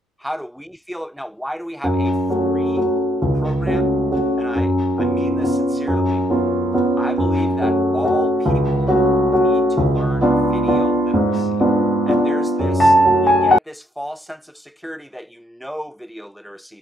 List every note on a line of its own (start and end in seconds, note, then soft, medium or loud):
1.84 2.28 F#2 soft
2.29 2.73 A3 soft
2.29 2.73 C#4 soft
2.29 2.73 F#4 soft
2.76 3.18 A3 soft
2.76 3.19 C#4 soft
2.76 3.19 F#4 soft
3.22 3.65 C#2 soft
3.66 4.08 A3 soft
3.66 4.08 C#4 soft
3.66 4.08 F#4 soft
4.11 4.52 A3 soft
4.11 4.52 C#4 soft
4.11 4.52 F#4 soft
4.55 4.97 F#2 soft
4.99 5.39 B3 soft
4.99 5.40 C#4 soft
4.99 5.40 F4 soft
5.43 5.83 B3 soft
5.43 5.83 C#4 soft
5.43 5.84 F4 soft
5.87 6.28 F#2 soft
6.30 6.69 B3 soft
6.30 6.69 C#4 soft
6.30 6.70 F4 soft
6.74 7.13 B3 soft
6.74 7.13 C#4 soft
6.74 7.13 F4 soft
7.18 7.58 F#2 soft
7.61 8.00 A3 soft
7.61 8.00 C#4 soft
7.61 8.00 F#4 soft
8.04 8.41 A3 soft
8.04 8.41 C#4 soft
8.04 8.42 F#4 soft
8.46 8.86 C#2 soft
8.88 9.28 A3 soft
8.88 9.28 C#4 soft
8.88 9.28 F#4 soft
9.32 9.73 A3 soft
9.32 9.73 C#4 soft
9.32 9.73 F#4 soft
9.77 10.20 C#2 medium
10.21 10.64 B3 soft
10.21 10.64 D4 soft
10.21 10.64 F4 soft
10.68 11.10 B3 soft
10.68 11.10 D4 soft
10.68 11.10 F4 soft
11.14 11.58 G#2 soft
11.60 12.05 B3 soft
11.60 12.05 D4 soft
11.60 12.05 F4 soft
12.08 12.55 B3 soft
12.08 12.55 D4 soft
12.08 12.55 F4 soft
12.59 13.03 F#2 soft
12.80 13.27 A5 medium
13.05 13.48 A3 soft
13.05 13.48 C#4 soft
13.05 13.48 F#4 soft
13.27 13.51 G#5 medium
13.51 13.58 A3 soft
13.51 13.58 C#4 soft
13.51 13.58 F#4 soft
13.51 13.58 F#5 medium